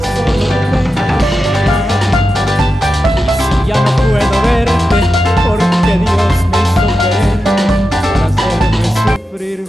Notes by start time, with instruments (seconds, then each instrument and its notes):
0.01 fingered electric bass G1, cavaquinho G4 B4 D5, steel pan B4, closed hi-hat
0.09 steel pan B4
0.15 steel pan B4, closed hi-hat
0.24 steel pan B4, kick, snare
0.33 steel pan B4
0.39 steel pan B4, snare
0.46 cavaquinho G4, steel pan B4
0.51 cavaquinho B4 D5, high tom
0.55 steel pan B4
0.62 high tom
0.73 kick, mid tom
0.85 mid tom
0.96 cavaquinho G4 B4 D5, floor tom
1.09 fingered electric bass D2, floor tom
1.20 fingered electric bass G1, steel pan D5, kick, crash
1.32 cross-stick
1.44 steel pan D5, closed hi-hat
1.54 cavaquinho G4 B4 D5, closed hi-hat
1.66 steel pan F5, kick, closed hi-hat
1.89 fingered electric bass G2, cavaquinho G4 B4 D5, closed hi-hat
2.01 cross-stick, closed hi-hat
2.12 steel pan F5, kick, closed hi-hat
2.35 fingered electric bass G1, cavaquinho G4 B4 D5, closed hi-hat
2.47 cavaquinho G4 B4 D5, closed hi-hat
2.59 steel pan A5, kick, closed hi-hat
2.81 fingered electric bass D2, cavaquinho G4 B4 D5, steel pan G5, closed hi-hat
2.93 closed hi-hat
3.04 fingered electric bass C2, steel pan E5, kick, closed hi-hat
3.17 cross-stick
3.28 steel pan E5, closed hi-hat
3.39 cavaquinho E4 G4 C5, closed hi-hat
3.51 kick, closed hi-hat
3.74 fingered electric bass C3, cavaquinho E4 G4 C5, steel pan C5, closed hi-hat
3.86 cross-stick, closed hi-hat
3.97 steel pan C5, kick, closed hi-hat
4.20 fingered electric bass C2, cavaquinho E4 G4 C5, closed hi-hat
4.32 cavaquinho E4 G4 C5, closed hi-hat
4.44 kick, closed hi-hat
4.67 fingered electric bass E2, cavaquinho E4 G4 C5, closed hi-hat
4.79 closed hi-hat
4.90 fingered electric bass F2, steel pan F5, kick, closed hi-hat
5.02 cross-stick
5.13 steel pan F5, closed hi-hat
5.25 cavaquinho F4 A4 C5, closed hi-hat
5.37 steel pan A5, kick, closed hi-hat
5.60 fingered electric bass F3, cavaquinho F4 A4 C5, closed hi-hat
5.72 cross-stick, closed hi-hat
5.83 steel pan A5, kick, closed hi-hat
6.06 fingered electric bass F2, cavaquinho F4 A4 C5, closed hi-hat
6.18 cavaquinho F4 A4 C5, closed hi-hat
6.30 steel pan C6, kick, closed hi-hat
6.53 fingered electric bass F2, cavaquinho F4 A4 C5, steel pan A5, closed hi-hat
6.65 closed hi-hat
6.76 fingered electric bass G2, steel pan F5, kick, closed hi-hat
6.88 cross-stick
6.99 steel pan F5, closed hi-hat
7.11 cavaquinho D4 G4 B4, closed hi-hat
7.23 kick, closed hi-hat
7.45 fingered electric bass G3, cavaquinho D4 G4 B4, steel pan D5, closed hi-hat
7.57 cross-stick, closed hi-hat
7.69 steel pan D5, kick, closed hi-hat
7.91 fingered electric bass F1, cavaquinho D4 G4 B4, closed hi-hat
8.03 cavaquinho D4 G4 A4, closed hi-hat
8.15 fingered electric bass G1, kick, closed hi-hat
8.37 fingered electric bass A1, cavaquinho D4 G4 B4, steel pan B5, cross-stick, closed hi-hat
8.50 closed hi-hat
8.61 fingered electric bass A2, steel pan A5, kick, closed hi-hat
8.73 cross-stick
8.84 closed hi-hat
8.95 cavaquinho E4 A4 C5, closed hi-hat
9.07 steel pan G5, kick, closed hi-hat